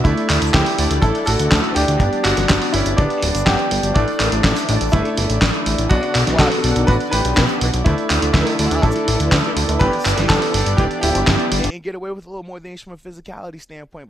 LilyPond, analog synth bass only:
\new Staff \with { instrumentName = "Analog synth bass" } { \clef bass \time 4/4 \key d \major \tempo 4 = 123 d,16 r16 d,16 d,16 d,16 r16 d,16 d,16 a,,16 r16 a,,16 d,16 d,16 r16 d,16 d,16 | g,,16 r16 g,,16 g,,16 g,,16 r16 g,,16 g,,16 d,,16 r16 d,,16 g,,16 g,,16 r16 g,,16 g,,16 | a,,16 r16 a,,16 a,,16 a,,16 r16 a,,16 a,,16 g,,16 r16 g,,16 a,,16 a,,16 r16 a,,16 a,,16 | b,,16 r16 b,,16 b,,16 b,,16 r16 b,,16 b,,16 a,,16 r16 a,,16 b,,16 b,,16 r16 b,,16 b,,16 |
d,16 r16 d,16 d,16 d,16 r16 d,16 d,16 a,,16 r16 a,,16 d,16 d,16 r16 d,16 d,16 | g,,16 r16 g,,16 g,,16 g,,16 r16 g,,16 g,,16 d,,16 r16 d,,16 g,,16 g,,16 r16 g,,16 g,,16 | }